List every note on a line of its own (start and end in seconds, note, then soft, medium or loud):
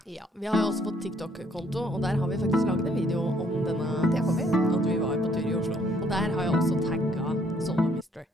0.53 2.52 C#3 medium
0.53 2.49 F#3 medium
0.53 2.51 F#3 medium
0.53 2.49 A3 medium
0.53 2.51 A3 medium
0.53 2.50 C#4 medium
0.53 8.01 E4 medium
0.53 2.50 E4 medium
0.53 4.50 A4 medium
2.53 4.52 B2 medium
2.53 4.00 E3 medium
2.53 4.52 E3 medium
2.53 4.00 A3 medium
2.53 8.01 A3 medium
2.53 4.01 B3 medium
2.53 4.01 E4 medium
4.03 4.53 E3 medium
4.03 4.52 A3 medium
4.03 4.54 B3 medium
4.03 4.53 E4 medium
4.53 6.51 D3 medium
4.53 6.49 F#3 medium
4.53 6.51 F#3 medium
4.53 6.49 A3 medium
4.53 6.50 D4 medium
4.53 6.50 E4 medium
4.53 6.51 A4 medium
6.53 8.01 B2 medium
6.53 7.76 E3 medium
6.53 8.01 E3 medium
6.53 7.76 A3 medium
6.53 7.76 B3 medium
6.53 7.76 E4 medium
6.53 8.01 A4 medium
7.78 8.01 E3 medium
7.78 8.01 A3 medium
7.78 8.01 B3 medium
7.78 8.01 E4 medium